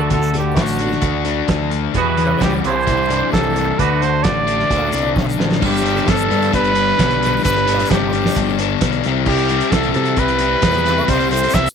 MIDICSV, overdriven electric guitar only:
0, 0, Header, 1, 2, 480
1, 0, Start_track
1, 0, Key_signature, 1, "major"
1, 0, Tempo, 456969
1, 129, Time_signature, 4, 2, 24, 8
1, 12282, End_track
2, 0, Start_track
2, 0, Title_t, "Overdriven electric guitar"
2, 0, Program_c, 0, 29
2, 114, Note_on_c, 0, 50, 67
2, 345, Note_off_c, 0, 50, 0
2, 358, Note_on_c, 0, 50, 63
2, 600, Note_on_c, 0, 57, 66
2, 846, Note_on_c, 0, 62, 65
2, 1066, Note_on_c, 0, 66, 74
2, 1301, Note_off_c, 0, 62, 0
2, 1314, Note_on_c, 0, 62, 67
2, 1532, Note_off_c, 0, 50, 0
2, 1545, Note_on_c, 0, 50, 63
2, 1776, Note_off_c, 0, 57, 0
2, 1789, Note_on_c, 0, 57, 69
2, 2029, Note_off_c, 0, 50, 0
2, 2033, Note_on_c, 0, 52, 69
2, 2046, Note_off_c, 0, 57, 0
2, 2046, Note_off_c, 0, 66, 0
2, 2050, Note_off_c, 0, 62, 0
2, 2271, Note_off_c, 0, 52, 0
2, 2283, Note_on_c, 0, 52, 62
2, 2523, Note_on_c, 0, 55, 70
2, 2766, Note_on_c, 0, 48, 71
2, 2774, Note_off_c, 0, 55, 0
2, 2775, Note_off_c, 0, 52, 0
2, 3012, Note_on_c, 0, 64, 76
2, 3253, Note_on_c, 0, 62, 70
2, 3503, Note_on_c, 0, 52, 70
2, 3751, Note_on_c, 0, 55, 71
2, 3979, Note_off_c, 0, 52, 0
2, 3981, Note_off_c, 0, 48, 0
2, 3983, Note_off_c, 0, 64, 0
2, 3983, Note_on_c, 0, 50, 76
2, 3991, Note_off_c, 0, 55, 0
2, 4214, Note_off_c, 0, 50, 0
2, 4226, Note_on_c, 0, 50, 66
2, 4464, Note_on_c, 0, 57, 68
2, 4691, Note_off_c, 0, 62, 0
2, 4695, Note_on_c, 0, 62, 71
2, 4933, Note_on_c, 0, 66, 76
2, 5156, Note_off_c, 0, 62, 0
2, 5169, Note_on_c, 0, 62, 66
2, 5390, Note_off_c, 0, 50, 0
2, 5403, Note_on_c, 0, 50, 71
2, 5634, Note_off_c, 0, 57, 0
2, 5646, Note_on_c, 0, 57, 68
2, 5878, Note_off_c, 0, 50, 0
2, 5881, Note_on_c, 0, 43, 92
2, 5885, Note_off_c, 0, 62, 0
2, 5890, Note_on_c, 0, 50, 98
2, 5893, Note_off_c, 0, 57, 0
2, 5893, Note_off_c, 0, 66, 0
2, 5897, Note_on_c, 0, 55, 95
2, 5897, Note_on_c, 0, 59, 98
2, 5897, Note_on_c, 0, 62, 93
2, 6109, Note_off_c, 0, 50, 0
2, 6113, Note_off_c, 0, 43, 0
2, 6117, Note_on_c, 0, 43, 78
2, 6122, Note_on_c, 0, 50, 82
2, 6124, Note_off_c, 0, 55, 0
2, 6128, Note_on_c, 0, 55, 83
2, 6132, Note_off_c, 0, 59, 0
2, 6132, Note_off_c, 0, 62, 0
2, 6137, Note_on_c, 0, 59, 89
2, 6137, Note_on_c, 0, 62, 89
2, 6342, Note_off_c, 0, 43, 0
2, 6347, Note_on_c, 0, 43, 81
2, 6351, Note_off_c, 0, 50, 0
2, 6361, Note_off_c, 0, 55, 0
2, 6361, Note_off_c, 0, 59, 0
2, 6363, Note_on_c, 0, 50, 80
2, 6365, Note_on_c, 0, 55, 95
2, 6365, Note_on_c, 0, 59, 91
2, 6368, Note_off_c, 0, 62, 0
2, 6373, Note_on_c, 0, 62, 90
2, 6591, Note_off_c, 0, 43, 0
2, 6596, Note_off_c, 0, 50, 0
2, 6604, Note_off_c, 0, 59, 0
2, 6604, Note_on_c, 0, 43, 102
2, 6607, Note_off_c, 0, 55, 0
2, 6608, Note_off_c, 0, 62, 0
2, 6608, Note_on_c, 0, 50, 107
2, 6611, Note_on_c, 0, 55, 101
2, 6616, Note_on_c, 0, 59, 112
2, 6621, Note_on_c, 0, 62, 104
2, 6823, Note_off_c, 0, 43, 0
2, 6828, Note_off_c, 0, 50, 0
2, 6835, Note_on_c, 0, 43, 74
2, 6839, Note_off_c, 0, 55, 0
2, 6841, Note_off_c, 0, 59, 0
2, 6841, Note_on_c, 0, 50, 79
2, 6844, Note_off_c, 0, 62, 0
2, 6844, Note_on_c, 0, 55, 90
2, 6853, Note_on_c, 0, 59, 85
2, 6856, Note_on_c, 0, 62, 93
2, 7061, Note_off_c, 0, 43, 0
2, 7066, Note_off_c, 0, 50, 0
2, 7073, Note_on_c, 0, 43, 83
2, 7079, Note_on_c, 0, 50, 95
2, 7080, Note_off_c, 0, 59, 0
2, 7080, Note_off_c, 0, 62, 0
2, 7085, Note_off_c, 0, 55, 0
2, 7089, Note_on_c, 0, 55, 88
2, 7092, Note_on_c, 0, 59, 92
2, 7093, Note_on_c, 0, 62, 98
2, 7311, Note_off_c, 0, 43, 0
2, 7315, Note_off_c, 0, 50, 0
2, 7320, Note_off_c, 0, 59, 0
2, 7324, Note_on_c, 0, 43, 94
2, 7327, Note_off_c, 0, 62, 0
2, 7327, Note_on_c, 0, 50, 90
2, 7328, Note_off_c, 0, 55, 0
2, 7332, Note_on_c, 0, 55, 104
2, 7333, Note_on_c, 0, 59, 100
2, 7339, Note_on_c, 0, 62, 102
2, 7548, Note_off_c, 0, 43, 0
2, 7552, Note_off_c, 0, 50, 0
2, 7560, Note_on_c, 0, 43, 81
2, 7562, Note_off_c, 0, 59, 0
2, 7564, Note_on_c, 0, 50, 88
2, 7572, Note_off_c, 0, 55, 0
2, 7573, Note_off_c, 0, 62, 0
2, 7575, Note_on_c, 0, 59, 93
2, 7577, Note_on_c, 0, 55, 86
2, 7586, Note_on_c, 0, 62, 99
2, 7782, Note_off_c, 0, 43, 0
2, 7790, Note_off_c, 0, 50, 0
2, 7794, Note_on_c, 0, 43, 101
2, 7802, Note_on_c, 0, 50, 95
2, 7803, Note_off_c, 0, 59, 0
2, 7804, Note_off_c, 0, 62, 0
2, 7805, Note_off_c, 0, 55, 0
2, 7809, Note_on_c, 0, 55, 94
2, 7815, Note_on_c, 0, 59, 95
2, 7817, Note_on_c, 0, 62, 105
2, 8028, Note_off_c, 0, 43, 0
2, 8035, Note_off_c, 0, 50, 0
2, 8041, Note_on_c, 0, 43, 78
2, 8042, Note_off_c, 0, 59, 0
2, 8044, Note_off_c, 0, 55, 0
2, 8044, Note_off_c, 0, 62, 0
2, 8047, Note_on_c, 0, 50, 76
2, 8049, Note_on_c, 0, 55, 92
2, 8054, Note_on_c, 0, 59, 88
2, 8057, Note_on_c, 0, 62, 86
2, 8283, Note_off_c, 0, 43, 0
2, 8294, Note_off_c, 0, 50, 0
2, 8296, Note_on_c, 0, 43, 91
2, 8299, Note_off_c, 0, 59, 0
2, 8300, Note_off_c, 0, 62, 0
2, 8307, Note_off_c, 0, 55, 0
2, 8307, Note_on_c, 0, 50, 85
2, 8311, Note_on_c, 0, 55, 85
2, 8311, Note_on_c, 0, 59, 82
2, 8313, Note_on_c, 0, 62, 90
2, 8522, Note_off_c, 0, 43, 0
2, 8528, Note_off_c, 0, 50, 0
2, 8535, Note_on_c, 0, 43, 96
2, 8539, Note_off_c, 0, 59, 0
2, 8541, Note_on_c, 0, 50, 107
2, 8542, Note_off_c, 0, 55, 0
2, 8544, Note_off_c, 0, 62, 0
2, 8546, Note_on_c, 0, 55, 95
2, 8551, Note_on_c, 0, 59, 107
2, 8556, Note_on_c, 0, 62, 110
2, 8761, Note_off_c, 0, 43, 0
2, 8763, Note_off_c, 0, 50, 0
2, 8773, Note_off_c, 0, 59, 0
2, 8774, Note_on_c, 0, 43, 85
2, 8776, Note_on_c, 0, 50, 87
2, 8780, Note_off_c, 0, 55, 0
2, 8782, Note_off_c, 0, 62, 0
2, 8784, Note_on_c, 0, 55, 92
2, 8786, Note_on_c, 0, 59, 100
2, 8795, Note_on_c, 0, 62, 95
2, 8997, Note_off_c, 0, 43, 0
2, 9006, Note_off_c, 0, 50, 0
2, 9010, Note_on_c, 0, 43, 93
2, 9018, Note_off_c, 0, 59, 0
2, 9019, Note_on_c, 0, 50, 88
2, 9023, Note_off_c, 0, 62, 0
2, 9024, Note_off_c, 0, 55, 0
2, 9029, Note_on_c, 0, 55, 95
2, 9030, Note_on_c, 0, 59, 98
2, 9036, Note_on_c, 0, 62, 103
2, 9248, Note_off_c, 0, 43, 0
2, 9256, Note_off_c, 0, 50, 0
2, 9260, Note_on_c, 0, 43, 96
2, 9269, Note_off_c, 0, 55, 0
2, 9269, Note_off_c, 0, 59, 0
2, 9269, Note_on_c, 0, 50, 96
2, 9272, Note_off_c, 0, 62, 0
2, 9273, Note_on_c, 0, 55, 98
2, 9281, Note_on_c, 0, 59, 100
2, 9284, Note_on_c, 0, 62, 107
2, 9487, Note_off_c, 0, 43, 0
2, 9491, Note_off_c, 0, 50, 0
2, 9498, Note_off_c, 0, 59, 0
2, 9499, Note_off_c, 0, 62, 0
2, 9507, Note_off_c, 0, 55, 0
2, 9511, Note_on_c, 0, 48, 103
2, 9511, Note_on_c, 0, 55, 114
2, 9514, Note_on_c, 0, 60, 110
2, 9523, Note_on_c, 0, 64, 107
2, 9528, Note_on_c, 0, 67, 103
2, 9733, Note_off_c, 0, 48, 0
2, 9738, Note_on_c, 0, 48, 91
2, 9742, Note_off_c, 0, 55, 0
2, 9744, Note_off_c, 0, 60, 0
2, 9746, Note_on_c, 0, 55, 89
2, 9748, Note_on_c, 0, 60, 96
2, 9749, Note_off_c, 0, 64, 0
2, 9749, Note_off_c, 0, 67, 0
2, 9753, Note_on_c, 0, 64, 106
2, 9754, Note_on_c, 0, 67, 102
2, 9968, Note_off_c, 0, 48, 0
2, 9972, Note_on_c, 0, 48, 82
2, 9975, Note_off_c, 0, 55, 0
2, 9979, Note_off_c, 0, 60, 0
2, 9979, Note_on_c, 0, 55, 90
2, 9983, Note_on_c, 0, 60, 84
2, 9986, Note_off_c, 0, 64, 0
2, 9988, Note_off_c, 0, 67, 0
2, 9990, Note_on_c, 0, 64, 90
2, 9992, Note_on_c, 0, 67, 96
2, 10204, Note_off_c, 0, 48, 0
2, 10209, Note_on_c, 0, 48, 82
2, 10215, Note_off_c, 0, 55, 0
2, 10218, Note_off_c, 0, 60, 0
2, 10219, Note_on_c, 0, 55, 85
2, 10222, Note_on_c, 0, 60, 93
2, 10227, Note_off_c, 0, 67, 0
2, 10228, Note_off_c, 0, 64, 0
2, 10231, Note_on_c, 0, 67, 103
2, 10232, Note_on_c, 0, 64, 89
2, 10442, Note_off_c, 0, 48, 0
2, 10446, Note_on_c, 0, 48, 97
2, 10453, Note_off_c, 0, 55, 0
2, 10457, Note_off_c, 0, 60, 0
2, 10457, Note_on_c, 0, 55, 96
2, 10461, Note_off_c, 0, 64, 0
2, 10461, Note_on_c, 0, 60, 99
2, 10465, Note_on_c, 0, 64, 120
2, 10472, Note_off_c, 0, 67, 0
2, 10476, Note_on_c, 0, 67, 106
2, 10672, Note_off_c, 0, 48, 0
2, 10684, Note_on_c, 0, 48, 79
2, 10685, Note_off_c, 0, 60, 0
2, 10689, Note_off_c, 0, 55, 0
2, 10693, Note_off_c, 0, 64, 0
2, 10693, Note_on_c, 0, 55, 90
2, 10697, Note_on_c, 0, 60, 95
2, 10702, Note_off_c, 0, 67, 0
2, 10706, Note_on_c, 0, 64, 84
2, 10707, Note_on_c, 0, 67, 96
2, 10905, Note_off_c, 0, 48, 0
2, 10918, Note_on_c, 0, 48, 92
2, 10919, Note_off_c, 0, 60, 0
2, 10926, Note_off_c, 0, 55, 0
2, 10926, Note_off_c, 0, 64, 0
2, 10930, Note_on_c, 0, 55, 92
2, 10932, Note_on_c, 0, 60, 96
2, 10937, Note_off_c, 0, 67, 0
2, 10939, Note_on_c, 0, 64, 97
2, 10941, Note_on_c, 0, 67, 95
2, 11138, Note_off_c, 0, 48, 0
2, 11148, Note_off_c, 0, 60, 0
2, 11151, Note_on_c, 0, 48, 99
2, 11156, Note_off_c, 0, 64, 0
2, 11157, Note_off_c, 0, 55, 0
2, 11161, Note_on_c, 0, 55, 101
2, 11161, Note_on_c, 0, 60, 105
2, 11169, Note_on_c, 0, 64, 104
2, 11172, Note_off_c, 0, 67, 0
2, 11176, Note_on_c, 0, 67, 114
2, 11378, Note_off_c, 0, 48, 0
2, 11390, Note_on_c, 0, 48, 90
2, 11391, Note_off_c, 0, 60, 0
2, 11393, Note_off_c, 0, 55, 0
2, 11395, Note_off_c, 0, 64, 0
2, 11397, Note_on_c, 0, 55, 83
2, 11404, Note_on_c, 0, 60, 102
2, 11407, Note_off_c, 0, 67, 0
2, 11408, Note_on_c, 0, 64, 100
2, 11411, Note_on_c, 0, 67, 109
2, 11615, Note_off_c, 0, 48, 0
2, 11627, Note_off_c, 0, 60, 0
2, 11627, Note_on_c, 0, 48, 99
2, 11629, Note_off_c, 0, 55, 0
2, 11631, Note_off_c, 0, 64, 0
2, 11633, Note_on_c, 0, 55, 100
2, 11640, Note_on_c, 0, 60, 90
2, 11643, Note_off_c, 0, 67, 0
2, 11643, Note_on_c, 0, 64, 101
2, 11648, Note_on_c, 0, 67, 102
2, 11866, Note_off_c, 0, 48, 0
2, 11879, Note_on_c, 0, 48, 82
2, 11885, Note_off_c, 0, 60, 0
2, 11887, Note_off_c, 0, 55, 0
2, 11887, Note_off_c, 0, 64, 0
2, 11891, Note_on_c, 0, 55, 81
2, 11897, Note_on_c, 0, 60, 91
2, 11900, Note_off_c, 0, 67, 0
2, 11900, Note_on_c, 0, 64, 96
2, 11904, Note_on_c, 0, 67, 98
2, 12108, Note_off_c, 0, 48, 0
2, 12121, Note_on_c, 0, 48, 89
2, 12123, Note_off_c, 0, 60, 0
2, 12124, Note_off_c, 0, 55, 0
2, 12124, Note_off_c, 0, 64, 0
2, 12128, Note_on_c, 0, 55, 84
2, 12135, Note_off_c, 0, 67, 0
2, 12136, Note_on_c, 0, 60, 88
2, 12136, Note_on_c, 0, 64, 91
2, 12139, Note_on_c, 0, 67, 91
2, 12282, Note_off_c, 0, 48, 0
2, 12282, Note_off_c, 0, 55, 0
2, 12282, Note_off_c, 0, 60, 0
2, 12282, Note_off_c, 0, 64, 0
2, 12282, Note_off_c, 0, 67, 0
2, 12282, End_track
0, 0, End_of_file